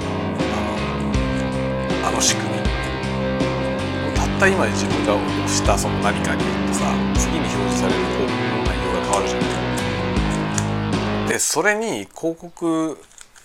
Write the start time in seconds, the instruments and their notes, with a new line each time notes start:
Already playing: overdriven electric guitar G#2 D#3 G#3
0.00 picked electric bass F#2, steel-string acoustic guitar D#3 G#3 B3 D#4, closed hi-hat
0.19 steel-string acoustic guitar G#3 B3 D#4
0.38 picked electric bass D#2, overdriven electric guitar G#2 D#3 G#3, steel-string acoustic guitar G#2 D#3 G#3 B3 D#4, snare, closed hi-hat
0.55 steel-string acoustic guitar G#3 B3 D#4
0.74 overdriven electric guitar G#2 D#3 G#3, steel-string acoustic guitar D#3 G#3 B3 D#4
0.78 picked electric bass C#2, closed hi-hat
1.12 picked electric bass C2, steel-string acoustic guitar C3 G3 C4 D#4, overdriven electric guitar C3 G3 C4, kick, closed hi-hat
1.50 steel-string acoustic guitar C3 G3 C4 D#4, closed hi-hat
1.54 picked electric bass C2
1.69 steel-string acoustic guitar G3 C4 D#4
1.87 steel-string acoustic guitar C3 G3 C4 D#4, overdriven electric guitar C3 G3 C4, snare, closed hi-hat
1.92 picked electric bass C2
2.26 picked electric bass A2, steel-string acoustic guitar C3 G3 C4 D#4, overdriven electric guitar C3 G3 C4, closed hi-hat
2.46 steel-string acoustic guitar G3 C4 D#4
2.65 picked electric bass C2, overdriven electric guitar C3 G3 C4, kick, closed hi-hat
2.83 steel-string acoustic guitar G3 C4 D#4
3.01 picked electric bass C2, steel-string acoustic guitar C3 G3 C4 D#4, closed hi-hat
3.21 steel-string acoustic guitar G3 C4 D#4
3.39 picked electric bass C2, steel-string acoustic guitar C3 G3 C4 D#4, overdriven electric guitar C3 G3 C4, snare, closed hi-hat
3.59 steel-string acoustic guitar G3 C4 D#4
3.76 picked electric bass F#1, steel-string acoustic guitar C3 G3 C4 D#4, overdriven electric guitar C3 G3, closed hi-hat
3.80 overdriven electric guitar C4
4.15 picked electric bass G1, overdriven electric guitar G2 D3 G3, kick, closed hi-hat
4.53 picked electric bass G1, closed hi-hat
4.72 snare
4.90 picked electric bass G1, overdriven electric guitar G2 D3 G3, snare, closed hi-hat
5.28 picked electric bass G1, overdriven electric guitar G2 D3 G3, closed hi-hat
5.65 picked electric bass G1, overdriven electric guitar G2 D3 G3, kick, closed hi-hat
6.02 picked electric bass E2, closed hi-hat
6.40 picked electric bass D2, overdriven electric guitar G2 D3 G3, snare, closed hi-hat
6.77 picked electric bass C2, overdriven electric guitar G2 D3 G3, closed hi-hat
7.14 picked electric bass B1, overdriven electric guitar B2 F#3 B3, kick, closed hi-hat
7.53 picked electric bass B1, closed hi-hat
7.72 snare
7.90 picked electric bass B1, overdriven electric guitar B2 F#3 B3, snare, closed hi-hat
8.28 picked electric bass A2, overdriven electric guitar B2 F#3 B3, closed hi-hat
8.65 picked electric bass B1, overdriven electric guitar B2 F#3 B3, kick, closed hi-hat
9.04 picked electric bass B1, closed hi-hat
9.41 picked electric bass B1, overdriven electric guitar B2 F#3 B3, snare, closed hi-hat
9.78 picked electric bass G1, overdriven electric guitar B2 F#3 B3, closed hi-hat
10.16 picked electric bass G#1, overdriven electric guitar G#2 D#3 G#3, kick, closed hi-hat
10.54 picked electric bass G#1, closed hi-hat
10.93 picked electric bass G#1, overdriven electric guitar G#2 D#3 G#3, snare, closed hi-hat
11.27 distorted electric guitar G#2 D#3